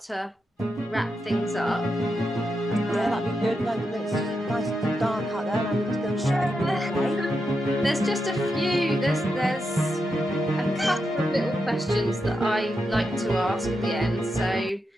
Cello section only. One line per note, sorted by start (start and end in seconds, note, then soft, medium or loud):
0.60 0.67 A#2 soft
0.78 0.85 A#2 soft
0.96 1.03 A#2 soft
1.31 1.38 A#2 soft
1.67 1.74 A#2 soft
1.84 1.91 A#2 soft
2.01 2.08 A#2 soft
2.19 2.26 A#2 soft
2.35 2.43 A#2 soft
2.72 2.79 A#2 soft
2.90 2.97 A#2 soft
3.07 3.14 A#2 soft
3.25 3.32 A#2 soft
3.42 3.49 B2 medium
3.60 3.67 B2 soft
3.77 3.84 B2 soft
4.13 4.20 B2 medium
4.48 4.55 B2 soft
4.66 4.73 B2 soft
4.83 4.90 B2 medium
5.01 5.08 B2 soft
5.19 5.26 B2 soft
5.54 5.61 B2 medium
5.72 5.79 B2 soft
5.90 5.97 B2 soft
6.08 6.15 B2 soft
6.25 6.32 C#3 medium
6.43 6.50 C#3 soft
6.61 6.68 C#3 soft
6.95 7.02 C#3 medium
7.31 7.38 C#3 soft
7.48 7.55 C#3 soft
7.66 7.73 C#3 medium
7.83 7.90 C#3 soft
8.01 8.08 C#3 soft
8.37 8.44 C#3 medium
8.53 8.61 C#3 soft
8.71 8.78 C#3 soft
8.89 8.96 C#3 soft
9.06 9.14 D#3 medium
9.24 9.31 D#3 soft
9.42 9.49 D#3 soft
9.78 9.85 D#3 medium
10.12 10.20 D#3 soft
10.30 10.37 D#3 soft
10.47 10.54 D#3 medium
10.65 10.72 D#3 soft
10.83 10.90 D#3 soft
11.18 11.25 D#3 soft
11.36 11.43 D#3 soft
11.53 11.61 D#3 soft
11.71 11.78 D#3 soft
11.88 11.95 A#2 medium
12.06 12.13 A#2 soft
12.23 12.31 A#2 soft
12.41 12.48 A#2 medium
12.76 12.84 A#2 soft
12.94 13.02 A#2 medium
13.12 13.19 A#2 soft
13.29 13.36 A#2 soft
13.47 13.55 A#2 soft
13.65 13.72 A#2 soft
13.82 13.90 A#2 soft
14.01 14.08 A#2 soft
14.19 14.26 A#2 soft
14.37 14.44 A#2 medium
14.55 14.62 A#2 soft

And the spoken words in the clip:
to wrap things up. Uh, yeah, that'd be good. Like, It's nice and dark out there, and I need to go and shut everybody away. there's just a few. There's there's a couple of little questions that I like to ask at the end. So